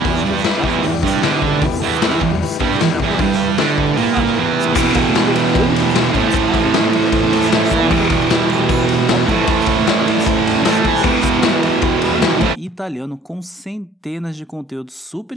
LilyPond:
<<
  \new Staff \with { instrumentName = "Transistor combo organ" } { \time 4/4 \key e \minor \tempo 4 = 153 << { r1 | r1 | r1 | r1 |
r2 r8 a''8 e''4 | r1 | r2. a''4 | r1 | } \\ { <e' g' d''>8 <e' g' b'>8 <e' g' b'>8 <e' g' b'>8 <e' g' d''>8 <e' g' d''>8 <e' g' b'>8 <e' g' b'>8 | <e' g' b'>8 <e' g' a'>8 <e' g' b'>8 <e' g' d''>8 <e' g' b'>8 <e' g' b'>8 <e' g' b'>8 <e' g' d''>8 | <e' g' b'>8 <e' g' b'>8 <e' g' d''>8 <e' g' b'>8 <e' g' b'>8 <e' g' b'>8 <e' g' b'>8 <e' g' b'>8 | <e' g' b'>8 <e' g' a'>8 <e' g' b'>8 <e' g' b'>8 <e' g' b'>8 <e' g' b'>8 <e' g' b'>8 <e' a' c''>8~ |
<e' a' c''>8 <e' a' c''>8 <e' a' c''>8 <e' a' c''>8 <e' a' c''>8 <e' a' c''>8 <e' a' c''>8 <e' a' d''>8 | <e' g' b'>8 <e' g' d''>8 <e' g' b'>8 <e' g' a'>8 <e' g' b'>8 <e' g' b'>8 <e' g' b'>8 <e' a' c''>8~ | <e' a' c''>8 <e' a' c''>8 <e' a' d''>8 <e' a' d''>8 <e' a' c''>8 <e' a' d''>8 <e' a' c''>8 <e' a' c''>8 | <e' g' b'>8 <e' g' b'>8 <e' g' b'>8 <e' g' b'>8 <e' g' b'>8 <e' g' b'>8 <e' g' b'>8 <e' a' c''>8 | } >> }
  \new Staff \with { instrumentName = "Distorted electric guitar" } { \clef bass \time 4/4 \key e \minor <e, e>8 <g, g>4 <e, e>8 e,8 <g, g>8 <d d'>4 | e,8 <e, e>4 e,8 r8 <g, g>8 e,8 <e, e>8 | <g, g>4 <d d'>4 <ais, ais>4 <e, e>4 | <e, b, e>2.~ <e, b, e>8 <a, e a>8~ |
<a, e a>2. <a, e a>8 r8 | <e, b, e>2.~ <e, b, e>8 <a, e a>8~ | <a, e a>2. <a, e a>8 r8 | <e, b, e>2.~ <e, b, e>8 <a, e a>8 | }
  \new DrumStaff \with { instrumentName = "Drums" } \drummode { \time 4/4 <hho bd>4 <hho sn>8 bd8 hho8 bd8 <hho sn>8 bd8 | <hho bd>4 <hho sn>8 bd8 hho8 bd16 sn16 <hho sn>8 bd16 sn16 | <hho bd>4 <hho sn>8 bd8 hho8 bd16 sn16 r4 | <cymc bd>8 <bd cymr>8 <cymr sn>8 cymr16 sn16 <bd cymr>8 <cymr sn>8 <cymr sn>8 <bd cymr>8 |
<bd cymr>8 <bd cymr>8 <cymr sn>8 cymr16 sn16 <bd cymr>8 <cymr sn>8 <cymr sn>8 <bd cymr>8 | <cymc bd>8 <bd cymr>8 <cymr sn>8 cymr8 <bd cymr>8 cymr8 <cymr sn>8 <bd cymr>8 | <bd cymr>8 <bd cymr>8 <cymr sn>8 cymr16 sn16 <bd cymr>8 <cymr sn>8 <cymr sn>8 <bd cymr>8 | <cymc bd>8 <bd cymr>8 <cymr sn>8 cymr8 <bd cymr>8 cymr8 <cymr sn>8 <bd cymr>8 | }
>>